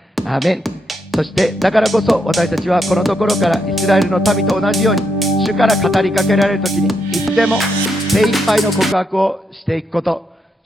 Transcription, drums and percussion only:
0.18 kick
0.42 open hi-hat
0.66 kick
0.90 open hi-hat
1.14 kick
1.38 open hi-hat
1.62 kick
1.86 open hi-hat
2.10 kick
2.34 open hi-hat
2.58 kick
2.82 open hi-hat
3.06 kick
3.30 open hi-hat
3.44 kick
3.54 kick
3.78 open hi-hat
4.02 kick
4.26 open hi-hat
4.50 kick
4.74 open hi-hat
4.98 kick
5.22 open hi-hat
5.46 kick
5.70 open hi-hat
5.94 kick
6.18 open hi-hat
6.42 kick
6.66 open hi-hat
6.90 kick
7.14 open hi-hat
7.28 kick
7.62 clap, open hi-hat
7.86 snare, shaker
8.00 shaker
8.10 open hi-hat, shaker
8.24 cross-stick, shaker
8.34 snare, shaker
8.48 shaker
8.58 cross-stick, open hi-hat, shaker
8.72 shaker
8.82 snare, shaker

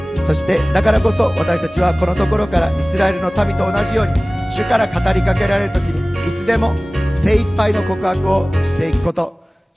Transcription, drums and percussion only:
0.16 closed hi-hat
0.39 closed hi-hat
0.57 closed hi-hat
0.79 closed hi-hat
0.96 kick, snare, closed hi-hat
1.19 closed hi-hat
1.36 closed hi-hat
1.76 snare, closed hi-hat
1.98 closed hi-hat
2.16 closed hi-hat
2.38 closed hi-hat
2.56 kick, snare, closed hi-hat
2.96 closed hi-hat
3.36 closed hi-hat
3.58 closed hi-hat
3.76 closed hi-hat
3.98 closed hi-hat
4.15 kick, snare, closed hi-hat
4.38 closed hi-hat
4.55 closed hi-hat
4.96 closed hi-hat
5.17 closed hi-hat
5.35 closed hi-hat
5.57 closed hi-hat
5.75 kick, snare, closed hi-hat
6.14 open hi-hat
6.54 closed hi-hat
6.77 closed hi-hat
6.94 closed hi-hat
7.16 closed hi-hat
7.34 kick, snare, closed hi-hat
7.56 closed hi-hat
7.73 closed hi-hat
8.14 closed hi-hat
8.36 closed hi-hat
8.54 closed hi-hat
8.76 closed hi-hat
8.93 kick, snare, closed hi-hat

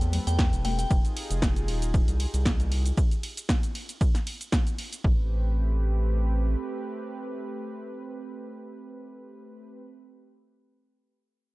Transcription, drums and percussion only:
0.01 closed hi-hat, shaker
0.13 open hi-hat, ride, high conga, low conga
0.27 closed hi-hat, shaker
0.39 kick, snare, ride, shaker
0.53 closed hi-hat, shaker
0.65 open hi-hat, ride, high conga
0.79 closed hi-hat, shaker
0.91 kick, ride, shaker
1.05 closed hi-hat, shaker
1.17 open hi-hat, ride
1.31 closed hi-hat, shaker
1.42 kick, snare, ride, shaker
1.56 closed hi-hat, shaker
1.68 open hi-hat, ride
1.82 closed hi-hat, shaker
1.94 kick, ride, shaker
2.08 closed hi-hat, shaker
2.20 open hi-hat, ride
2.34 closed hi-hat, shaker
2.46 kick, snare, ride, shaker
2.60 closed hi-hat, shaker
2.72 open hi-hat, ride
2.86 closed hi-hat, shaker
2.97 kick, ride, shaker
3.11 closed hi-hat, shaker
3.23 open hi-hat, ride
3.37 closed hi-hat, shaker
3.49 kick, snare, ride, shaker
3.63 closed hi-hat, shaker
3.75 open hi-hat, ride
3.89 closed hi-hat, shaker
4.01 kick, ride, shaker
4.15 snare, closed hi-hat, shaker
4.27 open hi-hat, ride
4.41 closed hi-hat, shaker
4.52 kick, snare, ride, shaker
4.67 closed hi-hat, shaker
4.79 open hi-hat, ride
4.93 closed hi-hat, shaker
5.04 kick

